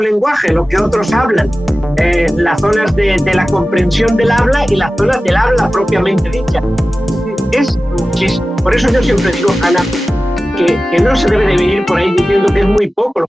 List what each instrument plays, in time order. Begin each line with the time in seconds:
0.48 fm bass D2, analog synth pad F3 C4 D4 A4 D5, kick, closed hi-hat
0.78 fm bass D2, closed hi-hat
0.93 closed hi-hat
1.08 fm bass D2, closed hi-hat
1.38 fm bass D2, kick, closed hi-hat
1.53 closed hi-hat
1.68 fm bass D2, kick, closed hi-hat
1.83 fm bass D3
1.98 fm bass D2, kick, closed hi-hat
2.13 closed hi-hat
2.28 fm bass D2, closed hi-hat
2.58 fm bass G1, analog synth pad G3 A#3 A#4, closed hi-hat
2.73 closed hi-hat
2.88 fm bass G1, kick, closed hi-hat
3.18 fm bass G1, closed hi-hat
3.33 fm bass G1, closed hi-hat
3.48 fm bass G1, closed hi-hat
3.78 fm bass G1, kick, closed hi-hat
3.93 fm bass G1, closed hi-hat
4.08 closed hi-hat
4.23 fm bass G1
4.38 fm bass G1, kick, closed hi-hat
4.53 closed hi-hat
4.68 fm bass G1, closed hi-hat
4.98 fm bass G1, closed hi-hat
5.13 closed hi-hat
5.28 fm bass A1, analog synth pad E3 A3 C4 A4 C5, kick, closed hi-hat
5.58 fm bass A1, closed hi-hat
5.73 closed hi-hat
5.88 fm bass A1, closed hi-hat
6.18 fm bass A1, kick, closed hi-hat
6.33 closed hi-hat
6.48 fm bass A1, kick, closed hi-hat
6.63 fm bass A2
6.78 fm bass A1, kick, closed hi-hat
6.93 closed hi-hat
7.08 fm bass A1, closed hi-hat
7.38 fm bass C2, closed hi-hat
7.53 closed hi-hat
7.68 fm bass A#1, analog synth pad F3 C4 D4 A#4, kick, closed hi-hat
7.98 fm bass A#1, closed hi-hat
8.13 fm bass A#1, closed hi-hat
8.28 fm bass A#1, closed hi-hat
8.58 fm bass A#1, kick, closed hi-hat
8.73 fm bass A#1, closed hi-hat
8.88 kick, snare, closed hi-hat
9.03 fm bass A#1, snare
9.18 fm bass A#1, snare, closed hi-hat
9.33 snare, closed hi-hat
9.48 fm bass A#1, snare, closed hi-hat
9.63 snare
9.78 fm bass A#1, snare, closed hi-hat
9.93 snare, closed hi-hat
10.08 fm bass D2, grand piano C4 D4 F4, kick, closed hi-hat
10.38 fm bass D2, clean electric guitar D4, closed hi-hat
10.53 grand piano C4 D4 G4
10.68 fm bass D2, clean electric guitar F4, closed hi-hat
10.98 fm bass D2, kick, closed hi-hat
11.13 grand piano C4 D4 F4
11.28 fm bass D2, clean electric guitar G4, kick, closed hi-hat
11.43 fm bass D3
11.58 fm bass D2, closed hi-hat
11.88 fm bass D2, clean electric guitar A4, closed hi-hat
12.18 fm bass G1, grand piano A#3 D4 G4, clean electric guitar G4, closed hi-hat
12.48 fm bass G1, kick, closed hi-hat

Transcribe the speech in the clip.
lenguaje, lo que otros hablan. Eh, las zonas de, la comprensión del habla y las zonas del habla propiamente dicha. Es decir, es muchísimo. Por eso yo siempre digo, Hanna, que, que, no se debe de ir por ahí diciendo que es muy poco lo